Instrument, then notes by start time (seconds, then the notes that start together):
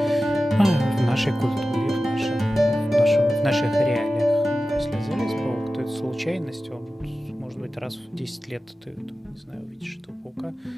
nylon-string guitar
Already playing: A2 D4 E4 C5
0.07 D5
0.22 D4
0.35 D5
0.51 A2
0.65 C5
0.80 C4
0.97 C5
1.10 B4
1.25 C5
1.41 C4
1.57 C5
1.73 E4
1.89 C5
2.04 C4
2.22 C5
2.39 A2
2.56 D5
2.73 D4
2.92 D5
3.12 C5
3.30 D5
3.51 D4
3.73 D5
3.96 E4
4.19 D5
4.45 D4
4.69 D5
4.92 A2
5.11 C4
5.19 E4
5.29 A4
5.38 C5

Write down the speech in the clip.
а, в нашей культуре, в нашем, ну, в нашем, в наших реалиях. Но если залез паук, то это случайность, он, может быть, раз в 10 лет ты, не знаю, увидишь этого паука,